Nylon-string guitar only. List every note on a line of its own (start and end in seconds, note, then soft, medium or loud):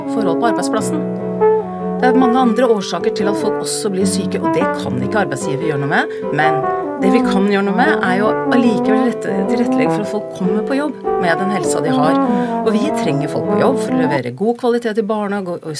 0.00 0.77 C#3 medium
0.19 0.76 A#3 medium
0.19 0.76 E4 medium
0.19 0.76 G#4 medium
0.78 1.57 B2 medium
0.78 1.16 F#3 medium
0.78 1.16 A3 medium
0.78 1.16 E4 medium
1.19 1.76 F#3 medium
1.19 1.76 A3 soft
1.19 1.77 E4 medium
1.58 2.37 F#2 medium
1.79 2.16 F#3 medium
1.79 2.16 A3 medium
1.79 2.16 E4 medium
2.20 2.77 B3 medium
2.20 2.77 F#4 medium
2.20 2.77 A4 medium
2.39 3.17 G3 medium
2.99 3.36 B3 medium
2.99 3.36 F#4 soft
2.99 3.37 A4 medium
3.19 3.98 D3 medium
3.40 3.97 B3 medium
3.40 3.97 F#4 soft
3.40 3.97 A4 medium
4.00 4.78 G2 medium
4.00 4.40 F#3 medium
4.00 4.40 A3 medium
4.00 4.40 D4 medium
4.62 4.98 F#3 medium
4.62 4.98 A3 medium
4.62 4.98 D4 medium
4.81 5.19 G2 medium
5.00 5.37 G#3 medium
5.00 5.38 D4 medium
5.00 5.38 F4 medium
5.40 6.18 C4 medium
5.40 6.18 G4 medium
5.40 6.18 B4 medium
5.61 6.39 A3 medium
6.22 6.58 C4 medium
6.22 6.58 G4 medium
6.22 6.59 B4 medium
6.42 6.80 E3 medium
6.62 6.99 C4 medium
6.62 6.99 G4 medium
6.62 6.99 A#4 medium
7.01 7.78 B3 medium
7.01 7.79 F#4 medium
7.01 7.79 A4 medium
7.22 8.00 G3 medium
7.81 8.18 B3 medium
7.81 8.19 F#4 medium
7.81 8.19 A4 medium
8.02 8.80 D3 medium
8.23 8.60 B3 medium
8.23 8.60 F#4 soft
8.23 8.60 A4 medium
8.63 9.40 C4 medium
8.63 9.40 G4 medium
8.63 9.40 B4 medium
8.83 9.61 A3 medium
9.43 10.00 C4 medium
9.43 10.00 G4 medium
9.43 10.00 B4 medium
9.62 10.41 E3 medium
10.02 10.28 C4 medium
10.02 10.29 G4 medium
10.02 10.29 B4 medium
10.43 11.21 G3 medium
10.43 10.83 B3 medium
10.43 10.83 F#4 medium
10.43 10.83 A4 medium
11.04 11.60 B3 medium
11.04 11.61 F#4 medium
11.04 11.61 A4 medium
11.22 12.01 D3 medium
11.62 11.89 B3 medium
11.62 11.89 F#4 medium
11.62 11.89 A4 medium
12.02 12.81 F#3 medium
12.02 12.60 A#3 medium
12.02 12.60 E4 medium
12.02 12.61 G#4 medium
12.63 13.01 A#3 medium
12.63 13.01 E4 medium
12.63 13.01 G#4 medium
12.83 13.62 C#3 medium
13.03 13.41 A#3 medium
13.03 13.41 E4 medium
13.03 13.41 G#4 medium
13.43 14.17 F#3 medium
13.43 14.17 A3 medium
13.43 14.17 E4 medium
13.64 14.17 B2 medium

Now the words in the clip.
forhold på arbeidsplassen. Det er mange andre årsaker til at folk også blir syke, og det kan ikke arbeidsgiver gjøre noe med. Men det vi kan gjøre noe med, er jo allikevel tilrettelegge for at folk kommer på jobb med den helsa de har. Mm. Og vi trenger folk på jobb for å levere god kvalitet i barnehage og i